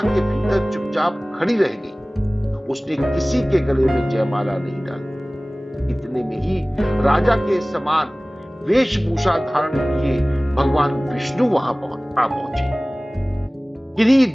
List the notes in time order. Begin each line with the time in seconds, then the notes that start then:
0.03 G#1 G#3 F#4 A#4
0.07 C5
0.43 G#3 F#4 A#4
0.49 C5
1.98 muted upright bass stroke
2.16 G#1
2.98 C#2 C#3 C4 F4
3.03 D#5
3.42 C#2
3.83 C#3 C4 F4
3.88 F5
5.78 C2
6.38 F#1
6.78 G#1 G#3 F#4 A#4
6.83 C5
7.19 G#3 F#4 A#4
7.25 C5
8.73 muted upright bass stroke
8.91 G#1
9.17 G#4 F5
9.34 F#4 D#5
9.58 A#4
9.73 C#2 C#3 C4 F4
9.78 D#5
10.18 C#2
10.57 C#3 C4 F4
10.63 G#4
12.31 G#5
12.54 C2 F5
12.72 D#5
13.14 F#1